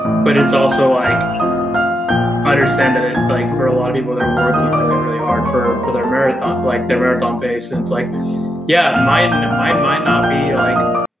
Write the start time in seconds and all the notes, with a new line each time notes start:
Already playing: D#5 D#6
0.05 A1 A2
0.37 F3 C4 F4 F5 F6
0.71 G5 G6
1.04 A1 A2 F5 F6
1.40 F3 C4 F4 D#5 D#6
1.74 F5 F6
2.09 A#1 A#2 G5 G6
2.45 D3 A#3 F4
2.61 F5 F6
2.81 A5 A6
3.15 A#1 A#2 G#5 G#6
3.51 D3 A#3 F4
4.20 D#1 D#2 G5 G6
4.37 F5 F6
4.54 D#3 A#3 G4 D#5 D#6
4.73 D5 D6
4.91 C5 C6
5.19 A#5
5.27 E1 E2 C5 C6
5.45 C#5 C#6
5.64 G3 A#3 E4 C5 C6
5.83 A#4 A#5
6.03 A4 A5
6.25 G4 G5
6.44 F1 F2 F4 F5
6.88 F3 A#3 D4
7.73 F1 F2
8.12 F3 A3 C4
8.94 A#1 A#2 F5 F6
9.13 D5 D6
9.32 A#3 D4 G5 G6
9.50 F5 F6
9.70 F3 A#3 D4 D5 D6
9.88 D#5 D#6
10.06 A#1 A#2 F5 F6
10.23 G5 G6
10.42 A#3 D4
10.57 F5 F6
10.76 F3 A#3 D4 D#5 D#6
10.95 D5 D6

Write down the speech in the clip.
but it's also like I understand that it like for a lot of people that are working really really hard for for their marathon like their marathon pace, and it's like yeah, mine mine might not be like